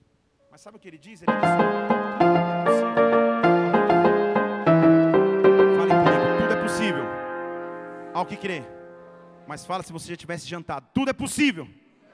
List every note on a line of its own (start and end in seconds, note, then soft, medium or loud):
1.27 1.40 G#3 medium
1.27 1.41 G#4 medium
1.27 1.41 C5 medium
1.43 1.56 F3 medium
1.43 1.56 F4 medium
1.43 1.56 F5 medium
1.59 1.84 G#3 medium
1.59 1.84 G#4 medium
1.59 1.84 C5 medium
1.89 2.15 G#3 medium
1.89 2.15 G#4 medium
1.89 2.15 C5 medium
2.20 2.33 F3 medium
2.20 2.33 F4 medium
2.20 2.33 F5 medium
2.35 2.60 F3 medium
2.35 2.60 F4 medium
2.35 2.61 F5 medium
2.66 2.91 A#3 medium
2.66 2.91 A#4 medium
2.66 2.92 D5 medium
2.97 3.10 A#3 medium
2.97 3.10 A#4 medium
2.97 3.10 D5 medium
3.12 3.38 A#3 medium
3.12 3.38 A#4 medium
3.12 3.38 D5 medium
3.43 3.69 F3 medium
3.43 3.69 F4 medium
3.43 3.69 F5 medium
3.73 3.86 G#3 medium
3.73 3.87 G#4 medium
3.73 3.87 C5 medium
3.89 4.02 F3 medium
3.89 4.02 F4 medium
3.89 4.02 F5 medium
4.04 4.30 G#3 medium
4.04 4.30 G#4 medium
4.04 4.30 C5 medium
4.35 4.61 G#3 medium
4.35 4.61 G#4 medium
4.35 4.61 C5 medium
4.66 4.79 E3 medium
4.66 4.79 E4 medium
4.66 4.80 E5 medium
4.82 5.08 E3 medium
4.82 5.08 E4 medium
4.82 5.08 E5 medium
5.14 5.39 G3 medium
5.14 5.39 G4 medium
5.14 5.39 C5 medium
5.44 5.57 G3 medium
5.44 5.57 G4 medium
5.44 5.57 C5 medium
5.59 5.84 G3 medium
5.59 5.85 G4 medium
5.59 5.85 C5 medium
5.90 6.03 F3 medium
5.90 6.03 F4 medium
5.90 6.03 F5 medium
6.05 9.68 F3 medium
6.05 9.68 C4 medium
6.05 9.68 D#4 medium
6.05 9.69 F4 medium
6.05 9.69 G#4 medium
6.05 9.69 C5 loud